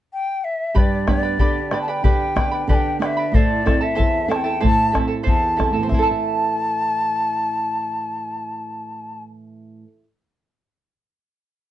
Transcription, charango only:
0.75 G4 B4 D5 G5 B5
1.07 B4 D5 G5 B5
1.23 B4 D5 B5
1.39 G4 B4 D5 G5 B5
1.72 B4 D5 G5 B5
1.88 B4 D5 B5
2.04 G4 B4 D5 G5 B5
2.36 B4 D5 G5 B5
2.52 B4 D5 B5
2.69 G4 B4 D5 G5 B5
3.02 B4 D5 G5 B5
3.17 B4 D5 B5
3.34 E4 A4 C5 E5 A5
3.66 E4 A4 E5 A5
3.81 E4 A4 A5
3.95 E4 A4 C5 E5 A5
4.28 E4 A4 E5 A5
4.44 E4 A4 A5
4.60 E4 A4 C5 E5 A5
4.92 E4 A4 E5 A5
5.08 E4 A4 A5
5.23 E4 A4 C5 E5 A5
5.57 E4 A4 E5 A5
5.73 E4 A4 A5
5.83 C5
5.89 E5
5.94 E4
5.99 A4 A5

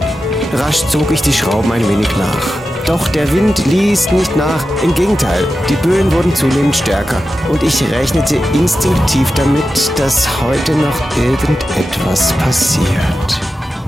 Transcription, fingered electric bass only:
0.02 A1
0.33 A1
0.54 A2
0.83 A1
1.03 A1
1.33 A2
1.53 E2
1.83 A1
2.05 B1
2.35 B1
2.55 B2
2.87 B1
3.07 B1
3.38 B2
3.57 F#2
3.89 A1
4.09 C#2
4.39 C#2
4.59 C#3
4.90 C#2
5.10 C#2
5.41 C#3
5.61 G#1
5.91 B1
6.11 E2
6.41 E2
6.61 E3
6.92 E2
7.12 E2
7.42 E3
7.63 B1
7.94 C#2
8.14 A1
8.44 A1
8.65 A2
8.95 A1
9.16 A1
9.45 A2
9.66 E2
9.96 G#1
10.17 B1
10.47 B1
10.67 B2
10.99 B1
11.19 B1
11.49 B2
11.70 F#2
12.00 A1
12.20 E2
12.50 E2
12.70 E3
13.02 E2
13.21 E2

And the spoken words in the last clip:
Rasch zog ich die Schrauben ein wenig nach. Doch der Wind ließ nicht nach. Im Gegenteil, die Böen wurden zunehmend stärker und ich rechnete instinktiv damit, dass heute noch irgendetwas passiert.